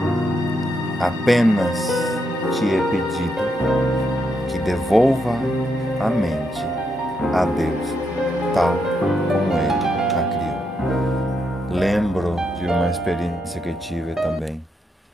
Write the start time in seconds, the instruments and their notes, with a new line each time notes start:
Already playing: string section A#5
0.00 grand piano G2 B2 D#3, string section F3 G4
0.04 string section B2 D#4, grand piano F4
1.59 grand piano C5
1.89 grand piano B4
2.42 grand piano F3 C#4 G4 A#4
2.79 grand piano A#4
3.37 grand piano C5
3.60 grand piano C2 C3 A#3 D#4, string section D#3 C4
3.64 grand piano A#4 C5
5.41 grand piano C3 C4 G4
5.87 grand piano C5
6.10 grand piano D5
6.32 grand piano D#5
6.56 grand piano F5
6.78 grand piano G5
6.99 grand piano A#5
7.19 grand piano D2 D3 C4, string section F3 C4 D4 G#4 C5
7.23 grand piano F4 G#4
8.18 grand piano C5
8.41 grand piano G#4
8.62 grand piano A#4
8.85 grand piano C5
9.01 grand piano G2 D3 B3 F4 G4, string section B3 G4 B4
9.07 grand piano B4
9.30 grand piano D5
9.51 grand piano F5
9.70 grand piano G#5
9.84 grand piano G5
9.98 grand piano F5
10.79 grand piano C2 C3
10.85 grand piano C4 D#4
10.90 grand piano A#4
11.77 grand piano D#5
12.38 grand piano G5
12.68 grand piano A#4 D5 F5
14.17 grand piano D#5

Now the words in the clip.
Apenas te é pedido que devolva a mente a Deus tal como Ele a criou. Lembro de uma experiência que tive também,